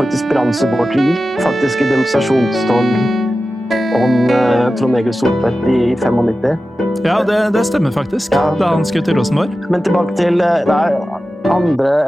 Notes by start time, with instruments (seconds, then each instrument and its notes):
Already playing: upright piano D2 A2 F#3 E4 D5, alto saxophone D4
0.58 upright piano F#3 E4 C#5, alto saxophone E4
0.98 alto saxophone F#4
1.37 upright piano F#3 E4 D5, alto saxophone A4
2.14 upright piano A2 E3 A3 E4 C#5, alto saxophone G4
2.53 upright piano A3 E4 C#5, alto saxophone F#4
2.92 upright piano G3 A3 E4
3.70 upright piano A3 E4 C#5, alto saxophone E4
4.29 alto saxophone C#4
4.47 upright piano A3 E4 C#5
5.24 upright piano E2 B2 G3 E4 B4
5.62 upright piano G3 E4 B4
6.01 upright piano G3 E4 B4
6.79 upright piano G3 E4 B4
7.55 upright piano G3 E4 B4
8.32 upright piano G2 D3 G3 D4 B4
8.71 upright piano G3 D4 B4
9.10 upright piano G3 D4 A4
9.88 upright piano G3 D4 B4
10.66 upright piano G3 D4 C#5
11.44 upright piano D2 A2 F#3 E4 D5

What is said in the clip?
faktisk Brann-supportere gikk faktisk i demonstrasjonstog om uh, Trond Egil Soltvedt i 95. Ja, det, det stemmer faktisk. Ja. Da han skulle til Rosenborg. Men tilbake til det er andre